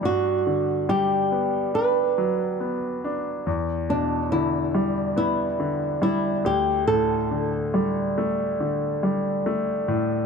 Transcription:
<<
  \new Staff \with { instrumentName = "Nylon-string guitar" } { \time 4/4 \key g \major \tempo 4 = 70 fis'4 g'4 b'4. r8 | r8 d'8 e'4 e'4 e'8 g'8 | a'2. r4 | }
  \new Staff \with { instrumentName = "Grand piano" } { \clef bass \time 4/4 \key g \major g,8 d8 g8 b8 d'8 fis8 b8 d'8 | e,8 b,8 d8 g8 b8 d8 g8 d,8 | a,8 d8 g8 a8 d8 g8 a8 a,8 | }
>>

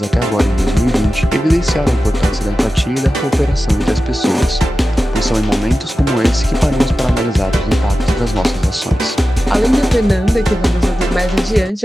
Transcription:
<<
  \new Staff \with { instrumentName = "Synth stab" } { \time 4/4 \key d \dorian \tempo 4 = 164 r8 <g c' e' f' a'>8 r2 r8 <g c' e' f' a'>8 | r8 <a d' fis' g' b'>8 r4 <a d' fis' g' b'>8 r4. | r8 <a d' fis' g' b'>8 r2. | r8 <g c' e' f' a'>8 r4 <g c' e' f' a'>8 r4. |
r8 <g c' e' f' a'>8 r2 r8 <g c' e' f' a'>8 | r8 <a d' fis' g' b'>8 r4 <a d' fis' g' b'>8 r4. | r8 <a d' fis' g' b'>8 r2. | r8 <g c' e' f' a'>8 r4 <g c' e' f' a'>8 r4. | }
  \new Staff \with { instrumentName = "808-style bass" } { \clef bass \time 4/4 \key d \dorian r4 a,,8 d,,2 r8 | e,,4 b,,8 e,,2 r8 | r4 b,,8 e,,4 b,,8 a,,8 r8 | d,,4 a,,8 d,,2 r8 |
r4 a,,8 d,,2 r8 | e,,4 b,,8 e,,2 r8 | r4 b,,8 e,,2 b,,8 | d,,4 a,,8 d,,2 r8 | }
  \new DrumStaff \with { instrumentName = "Drums" } \drummode { \time 4/4 hh16 bd16 hh16 hh16 <hh sn>8 <hh sn>16 sn16 <hh bd>16 sn16 <hh sn>16 bd16 hh16 bd16 hh8 | <hh bd>8 <hh bd>8 <hh sn>8 hh16 sn16 <hh bd>16 sn16 hh8 <hh sn>16 hh16 <hh bd>8 | hh16 bd16 hh16 hh16 <hh sn>4 <hh bd>16 sn16 <hh sn>16 bd16 r8 <hh sn>32 <hh sn>32 <hh sn>32 <hh sn>32 | <hh bd>16 hh16 <hh bd>8 <hh sn>8 <hh sn>8 hh16 sn16 <hh sn>16 sn16 <hh sn>16 <hh sn>16 <hh bd>16 hh16 |
hh16 bd16 <hh sn>16 <hh sn>16 <hh sn>8 hh16 sn16 <hh bd>16 sn16 <hh hho sn>16 bd16 <hh sn>16 bd16 hh8 | <hh bd>16 hh16 <hh bd>8 <hh sn>8 hh16 sn16 <hh bd>16 sn16 <hh sn>16 sn16 <hh sn>16 <hh sn>16 <hh bd>16 hh16 | hh16 bd16 <hh sn>16 <hh sn>16 <hh sn>8 <hh sn>16 sn16 <hh sn>16 <hh sn>16 <hh hho sn>16 <hh sn>16 <hh bd sn>16 sn16 <hh bd>8 | <hh bd>16 hh16 <hh bd>8 <hh sn>8 <hh sn>8 hh16 sn16 <hh sn>16 sn16 <hh sn>16 <hh sn>16 <hh bd>16 hh16 | }
>>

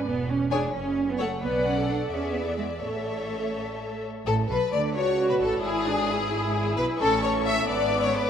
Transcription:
<<
  \new Staff \with { instrumentName = "Violin section" } { \time 6/8 \key a \major \tempo 4. = 87 r4 gis''16 r4 r16 fis''16 r16 | fis''4. e''4. | e''2~ e''8 r8 | a'8 b'8 d''8 cis''8. b'16 a'8 |
gis'2~ gis'8 b'8 | cis'''4. d'''4. | }
  \new Staff \with { instrumentName = "Violin section" } { \time 6/8 \key a \major r4 cis''16 r4 r16 cis''16 r16 | d''4. d''4. | cis''2~ cis''8 r8 | a'8 b'8 d''8 cis''8. b'16 a'8 |
gis'2~ gis'8 b'8 | a'8 cis''8 e''8 d''8. cis''16 b'8 | }
  \new Staff \with { instrumentName = "Viola section" } { \time 6/8 \key a \major r4 gis'16 r4 r16 a'16 r16 | b'8. a'8. gis'4. | a'2~ a'8 r8 | r4. fis'4. |
e'8 d'8 e'2 | cis'4. b4. | }
  \new Staff \with { instrumentName = "Cello section" } { \time 6/8 \key a \major b8 cis'8 d'8 cis'8. b16 a8 | b8 cis'8 d'8 cis'8 b8 gis8 | a2~ a8 r8 | a,8 b,8 d8 cis8. b,16 a,8 |
gis,2~ gis,8 b,8 | a,4. gis,4. | }
  \new Staff \with { instrumentName = "Double bass section" } { \clef bass \time 6/8 \key a \major e,,4. fis,,4. | b,,4. e,4. | a,,2~ a,,8 r8 | a,,8 b,,8 d,8 cis,8. r16 a,,8 |
gis,,2~ gis,,8 b,,8 | a,,4. gis,,4. | }
>>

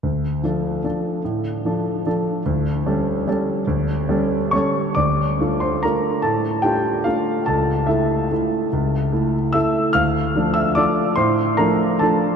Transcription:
<<
  \new Staff \with { instrumentName = "Grand piano" } { \time 3/4 \key d \minor \tempo 4 = 146 r2. | r2. | r2. | r2 <cis'' cis'''>4 |
<d'' d'''>4. <c'' c'''>8 <bes' bes''>4 | <a' a''>4 <g' g''>4 <f' f''>4 | <a' a''>4 <e' e''>2~ | <e' e''>4. r8 <e'' e'''>4 |
<f'' f'''>4. <e'' e'''>8 <d'' d'''>4 | <c'' c'''>4 <bes' bes''>4 <a' a''>4 | }
  \new Staff \with { instrumentName = "Grand piano" } { \time 3/4 \key d \minor d,4 <f d' a'>4 <f d' a'>4 | a,4 <f d' a'>4 <f d' a'>4 | d,4 <g cis' a'>4 <g cis' a'>4 | d,4 <g cis' a'>4 <g cis' a'>4 |
d,4 <a d' f'>4 <a d' f'>4 | a,4 <a d' f'>4 <a d'>4 | cis,4 a4 <a e'>4 | cis,4 <a e'>4 <a e'>4 |
d,4 <f a d'>4 <f a d'>4 | a,4 <f a d'>4 <f a d'>4 | }
>>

